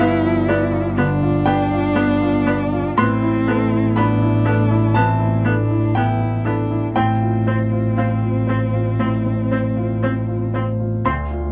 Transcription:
Already playing: G1 G2 F3 E4 D5 G5
0.00 B3 F5
0.23 F3
0.48 B3 D5
0.73 F4
0.95 D3 B3 D4
1.22 F4
1.46 B3 D5 G5
1.72 F4
1.95 B3
2.21 F4
2.46 B3 D5
2.72 F4
2.97 A1 A2 B3 C4 C6
3.22 E4
3.47 B3 A4
3.72 E4
3.96 B3 D4 B5
4.21 E4
4.45 B3 A4
4.71 E4
4.94 E3 B3 C4 A5
5.20 E4
5.45 B3 D4 A4
5.71 E4
5.95 B3 E4 G5
6.21 E4
6.45 B3 D4 A4
6.71 E4
6.95 A1 A2 C4 G5
7.21 F4
7.47 C4 C5
7.72 F4
7.97 C4 F5
8.22 F4
8.47 C4 C5
8.73 F4
8.99 A2 C4
9.26 C4
9.51 C4 C5
9.76 F4
10.03 C4
10.28 F4
10.54 C4 C5
10.80 F4
11.05 D2 C4 C6
11.31 F4

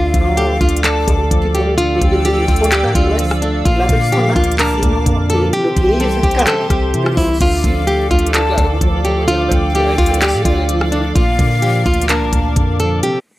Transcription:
Already playing: D2 D3 F4 A4 D5 F5 D6
0.14 D2 F3, kick, closed hi-hat
0.37 A3 G4, closed hi-hat
0.61 D2 D4 F4, kick, closed hi-hat
0.69 closed hi-hat
0.77 closed hi-hat
0.84 A4 D5 A5, clap, closed hi-hat
1.08 D2 D3, kick, closed hi-hat
1.31 D2 F3, kick, closed hi-hat
1.55 A3 G4, closed hi-hat
1.78 D3 F4 E6, closed hi-hat
2.01 D2 F3 G5, kick, closed hi-hat
2.25 A3 G4, closed hi-hat
2.48 D2 D4 F4, kick, closed hi-hat
2.56 closed hi-hat
2.64 closed hi-hat
2.72 G4 D5, clap, closed hi-hat
2.84 A2
2.95 D2 D3 F4, kick, closed hi-hat
3.19 F3, closed hi-hat
3.31 cross-stick
3.42 A3 D4, closed hi-hat
3.65 A#1 A#2 F4 A#4 F5 D6, kick, closed hi-hat
3.89 A#2 D3, kick, closed hi-hat
4.12 F3 G4, closed hi-hat
4.36 D2 A#3 F4, kick, closed hi-hat
4.44 closed hi-hat
4.52 closed hi-hat
4.59 D4 A#4 A5, clap, closed hi-hat
4.72 C2
4.83 D2 A#2, kick, closed hi-hat
5.06 F2 D3, kick, closed hi-hat
5.30 F3 A4, closed hi-hat
5.53 C3 G4 C5 E5 C6, closed hi-hat
5.76 C2 E3 G5, kick, closed hi-hat
6.00 G3 A4, closed hi-hat
6.23 C2 C4 G4, kick, closed hi-hat
6.31 closed hi-hat
6.39 closed hi-hat
6.47 A4 C5, clap, closed hi-hat
6.70 C2 C3 G4, kick, cross-stick, closed hi-hat
6.94 C3 E3, closed hi-hat
7.06 cross-stick
7.17 C2 G3 E4, kick, open hi-hat
7.41 D2 D3 F4 A4 D5 F5 D6, kick, closed hi-hat
7.63 D2 F3, kick, closed hi-hat
7.87 A3 G4, closed hi-hat
8.11 D2 D4 F4, kick, closed hi-hat
8.19 closed hi-hat
8.27 closed hi-hat
8.34 A4 D5 A5, clap, closed hi-hat
8.58 D2 D3, kick, closed hi-hat
8.81 D2 F3, kick, closed hi-hat
9.05 A3 G4, closed hi-hat
9.28 D3 F4, closed hi-hat
9.51 D2 F3 G5, kick, closed hi-hat
9.75 A3 G4, closed hi-hat
9.98 D2 D4 F4, kick, closed hi-hat
10.06 closed hi-hat
10.14 closed hi-hat
10.22 G4 D5, clap, closed hi-hat
10.34 A2
10.45 D2 D3 F4, kick, closed hi-hat
10.69 F3, closed hi-hat
10.81 cross-stick
10.92 A3 D4, closed hi-hat
11.15 A#1 A#2 F4 A#4 F5, kick, closed hi-hat
11.39 A#2 D3, kick, closed hi-hat
11.62 F3 G4, closed hi-hat
11.86 D2 A#3 F4, kick, closed hi-hat
11.94 closed hi-hat
12.02 closed hi-hat
12.09 D4 A#4 A5, clap, closed hi-hat
12.22 C2
12.33 D2 A#2, kick, closed hi-hat
12.56 F2 D3, kick, closed hi-hat
12.79 F3 A4, closed hi-hat
13.03 C3 G4 C5 E5 G5 E6, closed hi-hat

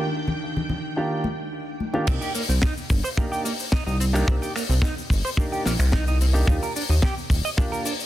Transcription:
Already playing: D#3 D4 G5
0.28 low conga
0.57 low conga
0.69 low conga
0.96 D#3 A#3 D4 F4 G4
1.24 high bongo, high conga
1.80 high conga
1.93 D#3 A#3 D4 F4 G4, high bongo
2.07 C2 C4, kick, crash, shaker
2.21 G4, open hi-hat, shaker
2.35 A#3, open hi-hat, shaker
2.49 C2 C4, shaker
2.62 D#4, kick, snare, shaker
2.77 shaker
2.90 G1, kick, open hi-hat, shaker
3.04 C5, shaker
3.17 A#3 D4 D#4 G4, kick, shaker
3.32 G4, shaker
3.45 A#3, open hi-hat, shaker
3.60 shaker
3.72 D#4, kick, snare, shaker
3.86 C2 D#4, shaker
4.00 C4, open hi-hat, shaker
4.13 A#3 D4 D#4 G4, finger snap, shaker
4.27 C2 A#3 C4 D4 G4, kick, shaker
4.42 G4, open hi-hat, shaker
4.56 A#3, finger snap, open hi-hat, shaker
4.69 C2 C4, shaker
4.82 D#4, kick, snare, shaker
4.98 shaker
5.10 G1, kick, open hi-hat, shaker
5.25 C5, shaker
5.37 A#3 D4 D#4 G4, kick, shaker
5.52 G4, shaker
5.65 A#1 A#3, snare, open hi-hat, shaker
5.79 C2, finger snap, shaker
5.92 D#4, kick, snare, shaker
6.07 D#4, shaker
6.21 C4, open hi-hat, shaker
6.33 A#3 D4 D#4 G4, shaker
6.46 D#2 A#3 D4 D#4 F4 G4, kick, shaker
6.62 A#4, open hi-hat, shaker
6.76 D4, open hi-hat, shaker
6.89 D#2 D#4, shaker
7.02 G4, kick, snare, shaker
7.18 shaker
7.30 D#1, kick, open hi-hat, shaker
7.45 D#5, shaker
7.57 A#3 D4 F4 G4, kick, shaker
7.72 A#4, shaker
7.85 D4, open hi-hat, shaker
8.00 shaker

